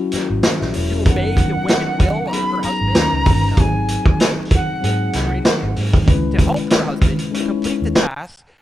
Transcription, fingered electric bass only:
0, 0, Header, 1, 3, 480
1, 0, Start_track
1, 0, Tempo, 627615
1, 807, Time_signature, 4, 2, 24, 8
1, 6172, End_track
2, 0, Start_track
2, 0, Title_t, "Fingered electric bass"
2, 0, Program_c, 0, 33
2, 228, Note_on_c, 0, 32, 72
2, 310, Note_off_c, 0, 32, 0
2, 471, Note_on_c, 0, 34, 67
2, 552, Note_off_c, 0, 34, 0
2, 579, Note_on_c, 0, 28, 86
2, 811, Note_off_c, 0, 28, 0
2, 811, Note_on_c, 0, 30, 95
2, 1099, Note_off_c, 0, 30, 0
2, 2149, Note_on_c, 0, 32, 80
2, 2230, Note_off_c, 0, 32, 0
2, 2249, Note_on_c, 0, 39, 85
2, 2349, Note_off_c, 0, 39, 0
2, 2389, Note_on_c, 0, 37, 66
2, 2471, Note_off_c, 0, 37, 0
2, 2499, Note_on_c, 0, 31, 91
2, 2682, Note_off_c, 0, 31, 0
2, 2736, Note_on_c, 0, 32, 91
2, 3022, Note_off_c, 0, 32, 0
2, 3697, Note_on_c, 0, 44, 75
2, 3881, Note_off_c, 0, 44, 0
2, 3934, Note_on_c, 0, 36, 80
2, 4119, Note_off_c, 0, 36, 0
2, 4303, Note_on_c, 0, 32, 63
2, 4387, Note_off_c, 0, 32, 0
2, 4412, Note_on_c, 0, 44, 86
2, 4598, Note_off_c, 0, 44, 0
2, 4651, Note_on_c, 0, 37, 90
2, 4938, Note_off_c, 0, 37, 0
2, 5980, Note_on_c, 0, 39, 86
2, 6064, Note_off_c, 0, 39, 0
2, 6172, End_track
3, 0, Start_track
3, 0, Title_t, "Muted fingered electric bass strokes"
3, 100, Note_on_c, 9, 29, 46
3, 177, Note_off_c, 9, 29, 0
3, 1193, Note_on_c, 9, 29, 44
3, 1269, Note_off_c, 9, 29, 0
3, 2017, Note_on_c, 9, 29, 43
3, 2094, Note_off_c, 9, 29, 0
3, 3104, Note_on_c, 9, 29, 40
3, 3181, Note_off_c, 9, 29, 0
3, 4175, Note_on_c, 9, 29, 36
3, 4252, Note_off_c, 9, 29, 0
3, 5026, Note_on_c, 9, 29, 41
3, 5103, Note_off_c, 9, 29, 0
3, 5851, Note_on_c, 9, 29, 42
3, 5927, Note_off_c, 9, 29, 0
3, 6172, End_track
0, 0, End_of_file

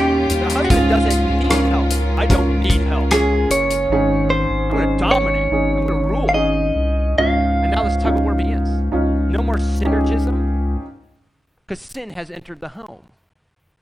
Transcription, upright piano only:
0, 0, Header, 1, 2, 480
1, 0, Start_track
1, 0, Key_signature, -5, "major"
1, 0, Tempo, 800000
1, 424, Time_signature, 4, 2, 24, 8
1, 2823, Tempo, 825309
1, 4263, Tempo, 874636
1, 5223, Tempo, 918836
1, 5703, Tempo, 966184
1, 6821, End_track
2, 0, Start_track
2, 0, Title_t, "Upright piano"
2, 0, Program_c, 0, 0
2, 0, Control_c, 0, 64, 127
2, 0, Note_on_c, 0, 61, 61
2, 0, Note_on_c, 0, 63, 52
2, 0, Note_on_c, 0, 67, 70
2, 0, Note_on_c, 0, 70, 72
2, 397, Note_off_c, 0, 61, 0
2, 397, Note_off_c, 0, 63, 0
2, 398, Note_off_c, 0, 67, 0
2, 421, Note_on_c, 0, 65, 58
2, 422, Note_on_c, 0, 44, 48
2, 422, Note_on_c, 0, 61, 60
2, 424, Note_on_c, 0, 68, 63
2, 431, Control_c, 0, 64, 0
2, 436, Note_off_c, 0, 70, 0
2, 538, Control_c, 0, 64, 127
2, 878, Note_off_c, 0, 65, 0
2, 879, Note_off_c, 0, 61, 0
2, 880, Note_off_c, 0, 68, 0
2, 897, Note_on_c, 0, 65, 50
2, 898, Note_on_c, 0, 61, 61
2, 898, Note_on_c, 0, 70, 65
2, 1119, Note_off_c, 0, 44, 0
2, 1356, Note_off_c, 0, 65, 0
2, 1356, Note_off_c, 0, 70, 0
2, 1357, Note_off_c, 0, 61, 0
2, 1374, Note_on_c, 0, 61, 65
2, 1379, Note_on_c, 0, 65, 59
2, 1382, Note_on_c, 0, 70, 70
2, 1835, Note_off_c, 0, 61, 0
2, 1837, Note_off_c, 0, 65, 0
2, 1839, Note_off_c, 0, 70, 0
2, 1868, Note_on_c, 0, 61, 74
2, 1870, Note_on_c, 0, 65, 68
2, 1870, Note_on_c, 0, 68, 75
2, 2322, Note_off_c, 0, 61, 0
2, 2323, Note_off_c, 0, 65, 0
2, 2323, Note_off_c, 0, 68, 0
2, 2351, Control_c, 0, 64, 0
2, 2351, Note_on_c, 0, 61, 74
2, 2352, Note_on_c, 0, 44, 52
2, 2352, Note_on_c, 0, 63, 64
2, 2355, Note_on_c, 0, 68, 80
2, 2356, Note_on_c, 0, 51, 47
2, 2458, Control_c, 0, 64, 127
2, 2805, Note_off_c, 0, 61, 0
2, 2805, Note_off_c, 0, 63, 0
2, 2806, Note_off_c, 0, 68, 0
2, 2831, Note_on_c, 0, 63, 52
2, 2833, Note_on_c, 0, 61, 63
2, 2835, Note_on_c, 0, 68, 59
2, 3041, Note_off_c, 0, 44, 0
2, 3042, Note_off_c, 0, 51, 0
2, 3276, Note_off_c, 0, 63, 0
2, 3277, Note_off_c, 0, 61, 0
2, 3277, Note_off_c, 0, 68, 0
2, 3296, Note_on_c, 0, 61, 52
2, 3297, Note_on_c, 0, 63, 52
2, 3302, Note_on_c, 0, 68, 57
2, 3751, Note_off_c, 0, 61, 0
2, 3751, Note_off_c, 0, 63, 0
2, 3754, Note_off_c, 0, 68, 0
2, 3773, Note_on_c, 0, 61, 56
2, 3775, Note_on_c, 0, 63, 56
2, 3777, Note_on_c, 0, 68, 64
2, 4238, Note_off_c, 0, 61, 0
2, 4239, Note_off_c, 0, 63, 0
2, 4240, Note_off_c, 0, 68, 0
2, 4262, Note_on_c, 0, 44, 46
2, 4262, Note_on_c, 0, 61, 65
2, 4263, Note_on_c, 0, 63, 58
2, 4265, Note_on_c, 0, 65, 77
2, 4270, Control_c, 0, 64, 0
2, 4356, Control_c, 0, 64, 127
2, 4712, Note_off_c, 0, 61, 0
2, 4713, Note_off_c, 0, 63, 0
2, 4714, Note_off_c, 0, 65, 0
2, 4739, Note_on_c, 0, 61, 51
2, 4739, Note_on_c, 0, 63, 50
2, 4739, Note_on_c, 0, 65, 60
2, 4956, Note_off_c, 0, 44, 0
2, 5201, Note_off_c, 0, 61, 0
2, 5201, Note_off_c, 0, 63, 0
2, 5201, Note_off_c, 0, 65, 0
2, 5215, Note_on_c, 0, 61, 56
2, 5216, Note_on_c, 0, 63, 47
2, 5221, Note_on_c, 0, 65, 62
2, 5676, Note_off_c, 0, 61, 0
2, 5676, Note_off_c, 0, 63, 0
2, 5679, Note_off_c, 0, 65, 0
2, 5701, Note_on_c, 0, 61, 59
2, 5702, Note_on_c, 0, 63, 54
2, 5704, Note_on_c, 0, 67, 46
2, 5739, Note_on_c, 0, 68, 65
2, 5742, Note_off_c, 0, 67, 0
2, 6153, Note_off_c, 0, 61, 0
2, 6154, Note_off_c, 0, 63, 0
2, 6172, Note_off_c, 0, 68, 0
2, 6185, Control_c, 0, 64, 0
2, 6821, End_track
0, 0, End_of_file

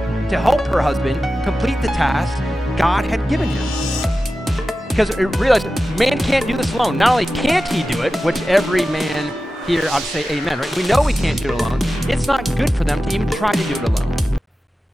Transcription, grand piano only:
0, 0, Header, 1, 2, 480
1, 0, Start_track
1, 0, Tempo, 431655
1, 652, Time_signature, 4, 2, 24, 8
1, 15991, End_track
2, 0, Start_track
2, 0, Title_t, "Grand piano"
2, 0, Program_c, 0, 0
2, 0, Note_on_c, 0, 69, 84
2, 560, Note_off_c, 0, 69, 0
2, 651, Note_on_c, 0, 73, 88
2, 1280, Note_off_c, 0, 73, 0
2, 1371, Note_on_c, 0, 78, 91
2, 2000, Note_off_c, 0, 78, 0
2, 2090, Note_on_c, 0, 80, 90
2, 4400, Note_off_c, 0, 80, 0
2, 4490, Note_on_c, 0, 76, 88
2, 5120, Note_off_c, 0, 76, 0
2, 5211, Note_on_c, 0, 76, 89
2, 5840, Note_off_c, 0, 76, 0
2, 5931, Note_on_c, 0, 71, 90
2, 8240, Note_off_c, 0, 71, 0
2, 8331, Note_on_c, 0, 77, 91
2, 8960, Note_off_c, 0, 77, 0
2, 9052, Note_on_c, 0, 76, 95
2, 9680, Note_off_c, 0, 76, 0
2, 9770, Note_on_c, 0, 74, 91
2, 12080, Note_off_c, 0, 74, 0
2, 15991, End_track
0, 0, End_of_file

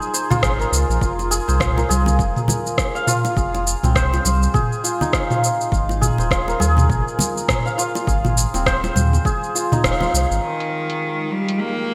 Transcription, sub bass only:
0, 0, Header, 1, 2, 480
1, 0, Start_track
1, 0, Key_signature, -4, "minor"
1, 0, Tempo, 588235
1, 831, Time_signature, 4, 2, 24, 8
1, 9744, End_track
2, 0, Start_track
2, 0, Title_t, "Sub bass"
2, 0, Program_c, 0, 38
2, 349, Note_on_c, 0, 32, 102
2, 533, Note_off_c, 0, 32, 0
2, 587, Note_on_c, 0, 37, 96
2, 688, Note_off_c, 0, 37, 0
2, 729, Note_on_c, 0, 34, 88
2, 802, Note_off_c, 0, 34, 0
2, 827, Note_on_c, 0, 29, 95
2, 1145, Note_off_c, 0, 29, 0
2, 1210, Note_on_c, 0, 36, 93
2, 1505, Note_off_c, 0, 36, 0
2, 1549, Note_on_c, 0, 36, 90
2, 1788, Note_on_c, 0, 29, 89
2, 1801, Note_off_c, 0, 36, 0
2, 1889, Note_off_c, 0, 29, 0
2, 2746, Note_on_c, 0, 29, 92
2, 3064, Note_off_c, 0, 29, 0
2, 3127, Note_on_c, 0, 36, 92
2, 3424, Note_off_c, 0, 36, 0
2, 3469, Note_on_c, 0, 36, 94
2, 3653, Note_off_c, 0, 36, 0
2, 4667, Note_on_c, 0, 32, 100
2, 4985, Note_off_c, 0, 32, 0
2, 5046, Note_on_c, 0, 27, 93
2, 5343, Note_off_c, 0, 27, 0
2, 5389, Note_on_c, 0, 39, 93
2, 5625, Note_on_c, 0, 32, 99
2, 5638, Note_off_c, 0, 39, 0
2, 5728, Note_off_c, 0, 32, 0
2, 6589, Note_on_c, 0, 32, 98
2, 6906, Note_off_c, 0, 32, 0
2, 6968, Note_on_c, 0, 27, 89
2, 7264, Note_off_c, 0, 27, 0
2, 7310, Note_on_c, 0, 39, 83
2, 7493, Note_off_c, 0, 39, 0
2, 8029, Note_on_c, 0, 27, 107
2, 8213, Note_off_c, 0, 27, 0
2, 8272, Note_on_c, 0, 36, 95
2, 8371, Note_off_c, 0, 36, 0
2, 8411, Note_on_c, 0, 32, 88
2, 8483, Note_off_c, 0, 32, 0
2, 9744, End_track
0, 0, End_of_file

